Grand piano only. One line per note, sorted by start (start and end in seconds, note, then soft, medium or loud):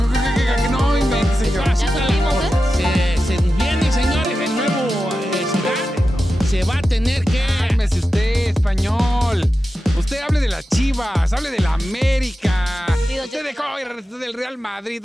0.36 0.92 A#3 medium
0.36 0.92 A#4 loud
1.01 1.57 G3 medium
1.01 1.57 G4 loud
1.66 2.07 F3 medium
1.66 2.07 F4 medium
2.09 2.50 G3 medium
2.09 2.50 G4 medium
2.52 3.08 C4 medium
2.52 3.08 C5 loud
3.81 4.38 C4 medium
3.81 4.38 C5 loud
4.46 5.02 A3 medium
4.46 5.02 A4 loud
5.11 5.52 G3 medium
5.11 5.52 G4 medium
5.54 5.95 F3 medium
5.54 5.95 F4 medium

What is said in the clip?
No invente, señor. Entonces, así Ya está la supimos, cosa. Se, se viene, señores, el nuevo eh, Zidane. Se va a tener que... Cálmese usted, español. Usted hable de las Chivas, hable de la América. Usted dejó del Real Madrid.